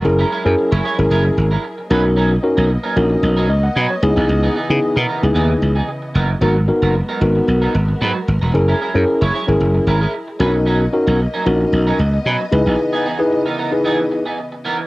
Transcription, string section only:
\new Staff \with { instrumentName = "String section" } { \time 4/4 \key cis \dorian \tempo 4 = 113 << { <gis' ais'>2.~ <gis' ais'>8 b8~ | b1~ | b1 | ais'1 |
gis'2.~ gis'8 b8~ | b1~ | b1 | } \\ { <fis e'>2.~ <fis e'>8 <ais dis''>8~ | <ais dis''>2.~ <ais dis''>8 <cis e>8~ | <cis e>1 | <gis b fis'>1 |
<fis e'>2.~ <fis e'>8 <ais dis''>8~ | <ais dis''>2.~ <ais dis''>8 <cis e>8~ | <cis e>1 | } >> }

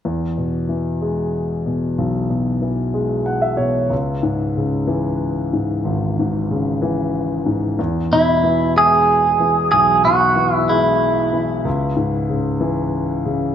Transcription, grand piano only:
<<
  \new Staff \with { instrumentName = "Grand piano" } { \time 6/8 \key e \major \tempo 4. = 62 r2. | r2 fis''16 e''16 cis''8 | r2. | r2. |
r2. | r2. | r2. | }
  \new Staff \with { instrumentName = "Grand piano" } { \clef bass \time 6/8 \key e \major e,8 b,8 e8 gis4 b,8 | b,,8 b,8 e8 gis4 b,8 | cis,8 gis,8 cis8 e4 gis,8 | gis,,8 gis,8 cis8 e4 gis,8 |
e,8 b,8 e8 gis4 e8 | b,,8 b,8 e8 gis4 e8 | cis,8 gis,8 cis8 e4 cis8 | }
>>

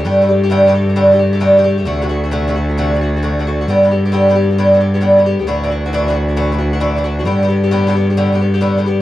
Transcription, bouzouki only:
\new Staff \with { instrumentName = "Bouzouki" } { \time 12/8 \key g \major \tempo 4. = 133 <g, d a g'>8 <g, d a g'>16 <d a g'>8 <d a g'>16 <g, d a g'>8 <g, d a g'>16 <d a g'>8 <d a g'>16 <g, d a g'>8 <g, d a g'>16 <d a g'>8 <d a g'>16 <g, d a g'>8 <g, d a g'>16 <d a g'>8 <d a g'>16 | <c d a fis'>8 <c d a fis'>16 <d a fis'>8 <d a fis'>16 <c d a fis'>8 <c d a fis'>16 <d a fis'>8 <d a fis'>16 <c d a fis'>8 <c d a fis'>16 <d a fis'>8 <d a fis'>16 <c d a fis'>8 <c d a fis'>16 <d a fis'>8 <d a fis'>16 | <g, d b g'>8 <g, d b g'>16 <d b g'>8 <d b g'>16 <g, d b g'>8 <g, d b g'>16 <d b g'>8 <d b g'>16 <g, d b g'>8 <g, d b g'>16 <d b g'>8 <d b g'>16 <g, d b g'>8 <g, d b g'>16 <d b g'>8 <d b g'>16 | <a, e d' fis'>8 <a, e d' fis'>16 <e d' fis'>8 <e d' fis'>16 <a, e d' fis'>8 <a, e d' fis'>16 <e d' fis'>8 <e d' fis'>16 <a, e d' fis'>8 <a, e d' fis'>16 <e d' fis'>8 <e d' fis'>16 <a, e d' fis'>8 <a, e d' fis'>16 <e d' fis'>8 <e d' fis'>16 |
<a, d b g'>8 <a, d b g'>16 <d b g'>8 <d b g'>16 <a, d b g'>8 <a, d b g'>16 <d b g'>8 <d b g'>16 <a, d b g'>8 <a, d b g'>16 <d b g'>8 <d b g'>16 <a, d b g'>8 <a, d b g'>16 <d b g'>8 r16 | }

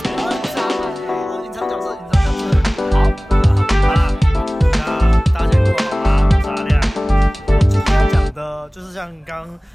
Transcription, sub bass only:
\new Staff \with { instrumentName = "Sub bass" } { \clef bass \time 4/4 \key g \major \tempo 4 = 115 g,,8 r16 g,,8 r16 g,,8 r2 | g,,8 r16 g,,8 r16 g,,8 r16 g,,16 g,8 g,,8 fis,,8 | g,,8 r16 g,,8 r16 a,,8 r16 g,,16 g,8 r8 g,,8~ | g,,8 r16 g,,8 r16 g,,8 r16 g,,16 g,8 g,,8 fis,,8 | }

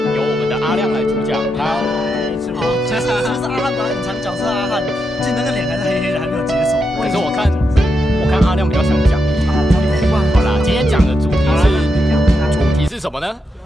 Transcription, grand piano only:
<<
  \new Staff \with { instrumentName = "Grand piano" } { \time 4/4 \key d \major \tempo 4 = 93 <a d' fis' b'>8. r16 <a d' fis' a'>8 r16 <a d' fis' a'>8. r16 <a d' fis' b'>16 r16 <a d' fis' a'>8 r16 | <b d' fis' b'>8. r16 <b d' fis' b'>8 r16 <b d' fis' b'>8. r16 <b d' fis' b'>16 r16 <b d' fis' cis''>8 r16 | <b d' fis' b'>8. r16 <b d' fis' d''>8 r16 <b d' fis' b'>8. r16 <b d' fis' cis''>16 r16 <b d' fis' b'>8 r16 | <a d' fis' a'>8. r16 <a d' fis' b'>8 r16 <a d' fis' b'>8. r16 <a d' fis' a'>16 r16 <a d' fis' b'>8 r16 |
<a d' fis' a'>8. r16 <a d' fis' a'>8 r16 <a d' fis' b'>8. r16 <a d' fis' b'>16 r16 <a d' fis' b'>8 r16 | }
  \new Staff \with { instrumentName = "Grand piano" } { \clef bass \time 4/4 \key d \major d4. r2 r8 | b,4. r2 r8 | b,4. r2 r8 | d4. r2 r8 |
d4. r2 r8 | }
>>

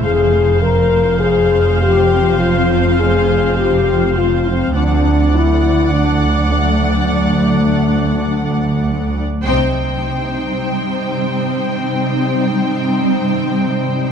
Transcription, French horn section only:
\new Staff \with { instrumentName = "French horn section" } { \time 4/4 \key c \minor \tempo 4 = 102 aes'4 bes'4 aes'4 g'4 | f'4 aes'4 g'4 f'8 c'8 | d'4 e'4 d'4 a4 | a2.~ a8 r8 |
r1 | r1 | }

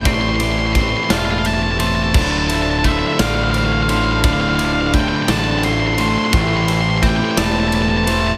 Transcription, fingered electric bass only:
\new Staff \with { instrumentName = "Fingered electric bass" } { \clef bass \time 6/8 \key d \minor \tempo 4. = 57 a,,4. e,,4. | d,,4. a,,4. | d,,4. a,,4. | a,,4. e,,4. | }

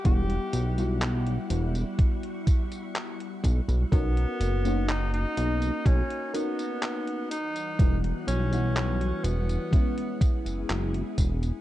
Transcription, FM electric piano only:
\new Staff \with { instrumentName = "FM electric piano" } { \time 4/4 \key e \lydian \tempo 4 = 62 <g b e' fis''>8. <g b e' fis'>2.~ <g b e' fis'>16 | <cis' dis' fis' ais'>8. <ais cis' dis' fis'>4.~ <ais cis' dis' fis'>16 <cis' dis' fis' ais'>4 r8 | <g b e' fis'>8. <g b e' fis'>4~ <g b e' fis'>16 <gis b cis' e'>4. r8 | }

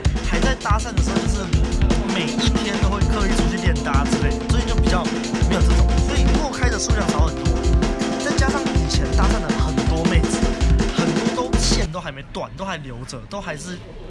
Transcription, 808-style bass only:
\new Staff \with { instrumentName = "808-style bass" } { \clef bass \time 4/4 \key g \dorian \tempo 4 = 162 g,,16 r16 d,,8 g,,16 r2 d,,16 r8 | g,,16 r16 d,,8 g,,16 r2 r8. | g,,16 r16 d,,8 g,,16 r2 d,,16 r8 | g,,16 r16 d,,8 g,,16 r4. r16 bes,,4 |
d,,16 r16 a,,8 d,,16 r2 a,,16 r8 | d,,16 r16 a,,8 d,,16 r2 r8. | d,,16 r16 a,,8 d,,16 r2 a,,16 r8 | d,,16 r16 a,,8 d,,16 r4. r16 f,,4 | }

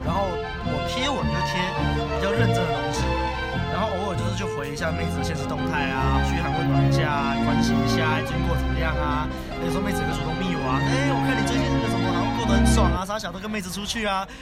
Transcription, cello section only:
\new Staff \with { instrumentName = "Cello section" } { \clef bass \time 6/8 \key f \major \tempo 4. = 102 f,4. e,4. | d,4. d4. | bes,4. c4. | f,4. a,4. |
\key f \minor f,4. f,4. | des4. des4. | bes,2. | c2~ c8 r8 |
f,2. | des2. | bes,4. c4. | }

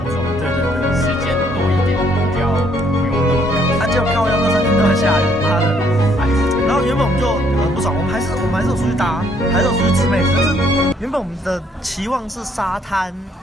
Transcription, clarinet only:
\new Staff \with { instrumentName = "Clarinet" } { \time 4/4 \key fis \major \tempo 4 = 155 gis'4 cis''8 b'8 cis''8 dis''8 cis''4 | fis'2~ fis'8 r4. | b'4 dis''8 cis''8 dis''8 eis''8 dis''4 | cis''4 dis''8 cis''8 dis''8 eis''8 fis'8 gis'8 |
ais'4 cis''8 b'8 cis''4. gis'8 | fis'2. r4 | ais'8 ais'8 ais'8 ais'8 ais'8 ais'8 ais'8 ais'8 | }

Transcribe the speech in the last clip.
我懂，我懂。对对对，时间多一点，比较不用那么赶。啊，结果靠腰那三天都在下雨，妈的！哎，然后原本我们就很不爽，我们还是我们还是有出去搭，还是有出去支妹子，但是原本我们的期望是沙滩、